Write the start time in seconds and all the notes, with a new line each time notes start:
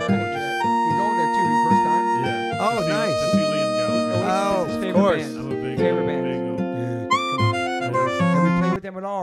Already playing: A#3 A#4
0.08 G3 F4 F5
0.36 G5
0.63 A#3 A#5
0.90 D3 F4
1.45 A#3
1.70 G3 F4
2.25 A#4 G5
2.52 D#3 F5
2.79 D#5
3.33 G3 D#4
3.88 A#3
4.13 A#2 D#4
4.68 A#3
4.95 G3 D#4
5.51 G4
5.77 D3 F#3 C4 F4 A4
6.58 F#3 F4
7.11 C4 D6
7.38 A2 F4 C6
7.53 F5
7.67 F#5
7.81 F5
7.94 C4 C5
8.07 D5
8.20 F3 C#5
8.34 C5
8.48 F4
8.61 F#4